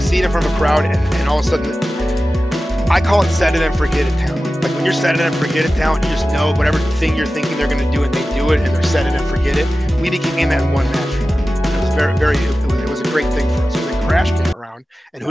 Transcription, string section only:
0, 0, Header, 1, 2, 480
1, 0, Start_track
1, 0, Tempo, 350877
1, 89, Time_signature, 4, 2, 24, 8
1, 19870, End_track
2, 0, Start_track
2, 0, Title_t, "String section"
2, 0, Program_c, 0, 48
2, 89, Note_on_c, 0, 54, 74
2, 89, Note_on_c, 0, 57, 73
2, 89, Note_on_c, 0, 64, 72
2, 89, Note_on_c, 0, 80, 86
2, 1752, Note_off_c, 0, 54, 0
2, 1752, Note_off_c, 0, 64, 0
2, 1752, Note_off_c, 0, 80, 0
2, 1770, Note_on_c, 0, 62, 76
2, 1770, Note_on_c, 0, 71, 94
2, 3891, Note_off_c, 0, 57, 0
2, 3908, Note_off_c, 0, 62, 0
2, 3908, Note_off_c, 0, 71, 0
2, 3928, Note_on_c, 0, 52, 77
2, 3928, Note_on_c, 0, 55, 71
2, 3928, Note_on_c, 0, 78, 84
2, 3929, Note_on_c, 0, 62, 69
2, 5829, Note_off_c, 0, 55, 0
2, 5829, Note_off_c, 0, 78, 0
2, 5830, Note_off_c, 0, 62, 0
2, 5846, Note_on_c, 0, 61, 73
2, 5847, Note_on_c, 0, 71, 88
2, 5847, Note_on_c, 0, 75, 70
2, 7730, Note_off_c, 0, 52, 0
2, 7748, Note_off_c, 0, 61, 0
2, 7748, Note_off_c, 0, 75, 0
2, 7749, Note_off_c, 0, 71, 0
2, 7769, Note_on_c, 0, 54, 78
2, 7769, Note_on_c, 0, 64, 70
2, 7769, Note_on_c, 0, 80, 85
2, 7770, Note_on_c, 0, 57, 76
2, 9432, Note_off_c, 0, 54, 0
2, 9432, Note_off_c, 0, 64, 0
2, 9432, Note_off_c, 0, 80, 0
2, 9447, Note_on_c, 0, 71, 95
2, 9448, Note_on_c, 0, 62, 81
2, 11571, Note_off_c, 0, 57, 0
2, 11587, Note_off_c, 0, 71, 0
2, 11610, Note_on_c, 0, 52, 75
2, 11611, Note_on_c, 0, 55, 72
2, 11611, Note_on_c, 0, 78, 87
2, 13488, Note_off_c, 0, 62, 0
2, 13510, Note_off_c, 0, 52, 0
2, 13511, Note_off_c, 0, 55, 0
2, 13511, Note_off_c, 0, 78, 0
2, 13526, Note_on_c, 0, 61, 72
2, 13526, Note_on_c, 0, 71, 91
2, 13527, Note_on_c, 0, 52, 76
2, 13527, Note_on_c, 0, 75, 72
2, 15428, Note_off_c, 0, 61, 0
2, 15428, Note_off_c, 0, 71, 0
2, 15429, Note_off_c, 0, 52, 0
2, 15429, Note_off_c, 0, 75, 0
2, 15446, Note_on_c, 0, 54, 77
2, 15446, Note_on_c, 0, 80, 84
2, 15447, Note_on_c, 0, 64, 70
2, 15448, Note_on_c, 0, 57, 74
2, 17111, Note_off_c, 0, 54, 0
2, 17111, Note_off_c, 0, 64, 0
2, 17111, Note_off_c, 0, 80, 0
2, 17130, Note_on_c, 0, 62, 80
2, 17130, Note_on_c, 0, 71, 90
2, 19250, Note_off_c, 0, 57, 0
2, 19268, Note_off_c, 0, 71, 0
2, 19284, Note_on_c, 0, 78, 88
2, 19285, Note_on_c, 0, 52, 80
2, 19285, Note_on_c, 0, 55, 73
2, 19870, Note_off_c, 0, 52, 0
2, 19870, Note_off_c, 0, 55, 0
2, 19870, Note_off_c, 0, 62, 0
2, 19870, Note_off_c, 0, 78, 0
2, 19870, End_track
0, 0, End_of_file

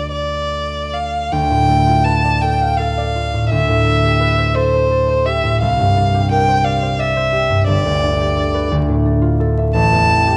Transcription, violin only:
0, 0, Header, 1, 2, 480
1, 0, Start_track
1, 0, Tempo, 790514
1, 801, Time_signature, 6, 3, 24, 8
1, 801, Tempo, 731707
1, 1761, Tempo, 707547
1, 3681, Tempo, 692841
1, 6974, End_track
2, 0, Start_track
2, 0, Title_t, "Violin"
2, 0, Program_c, 0, 40
2, 0, Note_on_c, 0, 74, 45
2, 69, Note_off_c, 0, 74, 0
2, 73, Note_on_c, 0, 74, 42
2, 565, Note_on_c, 0, 77, 43
2, 574, Note_off_c, 0, 74, 0
2, 801, Note_on_c, 0, 79, 55
2, 811, Note_off_c, 0, 77, 0
2, 1276, Note_on_c, 0, 81, 50
2, 1286, Note_off_c, 0, 79, 0
2, 1518, Note_on_c, 0, 79, 49
2, 1528, Note_off_c, 0, 81, 0
2, 1749, Note_on_c, 0, 77, 48
2, 1759, Note_off_c, 0, 79, 0
2, 2239, Note_off_c, 0, 77, 0
2, 2247, Note_on_c, 0, 76, 57
2, 2959, Note_on_c, 0, 72, 53
2, 2969, Note_off_c, 0, 76, 0
2, 3440, Note_on_c, 0, 76, 49
2, 3450, Note_off_c, 0, 72, 0
2, 3676, Note_off_c, 0, 76, 0
2, 3680, Note_on_c, 0, 77, 56
2, 4151, Note_off_c, 0, 77, 0
2, 4165, Note_on_c, 0, 79, 59
2, 4399, Note_on_c, 0, 77, 53
2, 4410, Note_off_c, 0, 79, 0
2, 4645, Note_on_c, 0, 76, 51
2, 4655, Note_off_c, 0, 77, 0
2, 5111, Note_off_c, 0, 76, 0
2, 5115, Note_on_c, 0, 74, 57
2, 5820, Note_off_c, 0, 74, 0
2, 6554, Note_on_c, 0, 81, 72
2, 6974, Note_off_c, 0, 81, 0
2, 6974, End_track
0, 0, End_of_file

